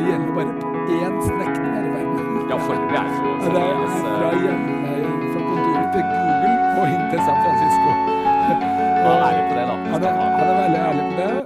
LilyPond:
<<
  \new Staff \with { instrumentName = "Flute" } { \time 4/4 \key cis \minor \tempo 4 = 84 r1 | r1 | fis''2 a''4. gis''8 | fis''4. r8 fis''4. r8 | }
  \new Staff \with { instrumentName = "Steel-string acoustic guitar" } { \time 4/4 \key cis \minor <cis e b e' gis'>16 b16 gis'16 e'16 e16 gis'16 e'16 b16 cis16 b16 gis'16 e'16 e16 gis'16 e'16 b16 | cis16 b16 gis'16 e'16 e16 gis'16 e'16 b16 cis16 b16 gis'16 e'16 e16 gis'16 e'16 b16 | fis,16 a16 a'16 cis'16 fis16 a'16 cis'16 a16 fis,16 a16 a'16 cis'16 fis16 a'16 cis'16 a16 | fis,16 a16 a'16 cis'16 fis16 a'16 cis'16 a16 fis,16 a16 a'16 cis'16 fis16 a'16 cis'16 a16 | }
>>